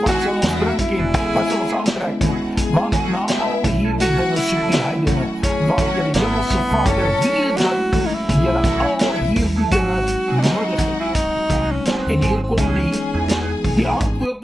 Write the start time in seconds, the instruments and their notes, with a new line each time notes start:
Already playing: tine electric piano G#3 B3 D#4 E4 F#4
0.06 clean electric guitar B3 E4 G#4, string section F#4 F#5, tenor saxophone F#4, kick, snare, closed hi-hat, muted conga, low conga
0.27 muted clean electric guitar stroke
0.41 fingered electric bass E2, tine electric piano G#3 B3 D4 F#4, clean electric guitar B3 D4 G#4, string section E4 E5, snare, closed hi-hat, high conga
0.77 tenor saxophone E4, muted clean electric guitar stroke, kick, closed hi-hat, high conga
0.98 fingered electric bass E1, clean electric guitar B3 D4 G#4, high conga
1.13 fingered electric bass A1, tine electric piano G#3 B3 C#4 E4, clean electric guitar A3 C#4 G#4, string section G#4 G#5, kick, closed hi-hat, muted conga
1.49 muted clean electric guitar stroke, closed hi-hat, muted conga
1.70 clean electric guitar A3 C#4 G#4
1.85 string section E4 E5, muted clean electric guitar stroke, snare, closed hi-hat, high conga
2.05 tine electric piano G#3 B3 C#4 E4
2.20 tine electric piano G#3 B3 C#4 E4, clean electric guitar A3 C#4 G#4, string section F#4 F#5, kick, closed hi-hat, low conga
2.41 muted clean electric guitar stroke
2.57 string section G#4 G#5, muted clean electric guitar stroke, kick, closed hi-hat
2.77 muted clean electric guitar stroke
2.92 clean electric guitar A3 C#4 G#4, string section F#4 F#5, kick, closed hi-hat, muted conga, low conga
3.13 muted clean electric guitar stroke
3.28 clean electric guitar A3 C#4 G#4, string section E4 E5, snare, closed hi-hat, high conga
3.63 fingered electric bass B1, tine electric piano F#3 A3 C#4 E4, muted clean electric guitar stroke, kick, closed hi-hat, high conga
3.85 clean electric guitar C#4 E4 A4, high conga
3.99 clean electric guitar C#4 E4 A4, string section F#4 F#5, tenor saxophone F#4, closed hi-hat, muted conga
4.35 tenor saxophone E4, muted clean electric guitar stroke, closed hi-hat, muted conga
4.56 clean electric guitar C#4 E4 A4
4.71 string section E4 E5, muted clean electric guitar stroke, snare, closed hi-hat, high conga
4.91 tine electric piano F#3 A3 C#4 E4
5.06 tine electric piano F#3 A3 C#4 E4, clean electric guitar C#4 E4 A4, string section F#4 F#5, kick, closed hi-hat, low conga
5.28 muted clean electric guitar stroke
5.43 tenor saxophone C#4, string section G#4 G#5, kick, closed hi-hat
5.63 muted clean electric guitar stroke
5.78 clean electric guitar C#4 E4 A4, string section F#4 F#5, kick, closed hi-hat, muted conga, low conga
5.99 muted clean electric guitar stroke
6.13 fingered electric bass G#1, tenor saxophone B3, clean electric guitar C#4 E4 A4, string section E4 E5, snare, closed hi-hat, high conga
6.49 muted clean electric guitar stroke, kick, closed hi-hat, high conga
6.70 fingered electric bass C#2, clean electric guitar C#4 E4 A4, high conga
6.85 fingered electric bass F#1, tine electric piano F#3 A3 C#4 D#4, clean electric guitar C#4 E4 A4, tenor saxophone C#4, string section A4 A5, kick, closed hi-hat, muted conga
6.93 tine electric piano E4
7.21 muted clean electric guitar stroke, closed hi-hat, muted conga
7.42 clean electric guitar C#4 E4 A4
7.57 string section E4 E5, tenor saxophone F#4, muted clean electric guitar stroke, snare, closed hi-hat, high conga
7.77 tine electric piano G#3 A3 C#4 E4
7.92 tine electric piano G#3 A3 C#4 E4, clean electric guitar C#4 E4 A4, string section F#4 F#5, kick, open hi-hat, low conga
8.06 tenor saxophone D#4
8.13 tenor saxophone E4, muted clean electric guitar stroke
8.27 fingered electric bass B1, tine electric piano F#3 A3 C#4 E4, string section G#4 G#5, muted clean electric guitar stroke, kick, closed hi-hat, muted conga
8.49 muted clean electric guitar stroke
8.63 clean electric guitar B3 E4 A4, string section F#4 F#5, kick, snare, closed hi-hat, muted conga, low conga
8.84 muted clean electric guitar stroke
8.99 clean electric guitar B3 E4 A4, string section E4 E5, snare, closed hi-hat, high conga
9.21 fingered electric bass B1
9.35 fingered electric bass D#2, muted clean electric guitar stroke, kick, open hi-hat, high conga
9.56 clean electric guitar B3 E4 A4, high conga
9.71 fingered electric bass G#1, tine electric piano F#3 G#3 C4 D#4, clean electric guitar C4 F#4 G#4, string section F#4 F#5, tenor saxophone F#4, kick, closed hi-hat, muted conga
10.07 muted clean electric guitar stroke, closed hi-hat, muted conga
10.28 tine electric piano F#3 G#3 C4 D#4, clean electric guitar C4 F#4 G#4
10.39 clean electric guitar C4, tenor saxophone D4, high conga
10.43 tenor saxophone D#4, clean electric guitar F#4 G#4, snare, closed hi-hat
10.78 muted clean electric guitar stroke, kick, closed hi-hat, low conga
11.00 clean electric guitar C4 F#4 G#4, tenor saxophone E4
11.14 tenor saxophone D#4, muted clean electric guitar stroke, kick, closed hi-hat, muted conga
11.36 muted clean electric guitar stroke, muted fingered electric bass stroke
11.50 fingered electric bass C2, tine electric piano F#3 G#3 C4 D#4, clean electric guitar C4 F#4 G#4, kick, closed hi-hat, muted conga, low conga
11.71 tenor saxophone C#4, muted clean electric guitar stroke
11.85 tenor saxophone C4, clean electric guitar C4 F#4 G#4, snare, closed hi-hat, high conga
12.07 fingered electric bass D#2, muted clean electric guitar stroke
12.21 fingered electric bass G#1, clean electric guitar C4 F#4 G#4, kick, closed hi-hat, high conga
12.43 tenor saxophone C4, muted clean electric guitar stroke
12.57 fingered electric bass C#2, tine electric piano E3 G#3 B3 D#4, clean electric guitar B3 E4 G#4, tenor saxophone C#4, string section G#4 G#5, kick, closed hi-hat, muted conga
12.92 muted clean electric guitar stroke, closed hi-hat, muted conga
13.13 fingered electric bass E2, tine electric piano E3 G#3 B3 D#4, clean electric guitar B3 E4 G#4
13.28 clean electric guitar B3 E4 G#4, snare, closed hi-hat, high conga
13.64 fingered electric bass B1, muted clean electric guitar stroke, kick, open hi-hat, low conga
13.85 clean electric guitar B3 E4 B4
14.00 fingered electric bass G#1, muted clean electric guitar stroke, kick, closed hi-hat, muted conga
14.21 muted clean electric guitar stroke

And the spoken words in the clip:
wat sal ons drink en wat sal ons aantrek nie? Want na al hierdie dinge soek die heidene, want julle hemelse Vader weet dat julle al hierdie dinge nodig het. En hier kom die Die antwoord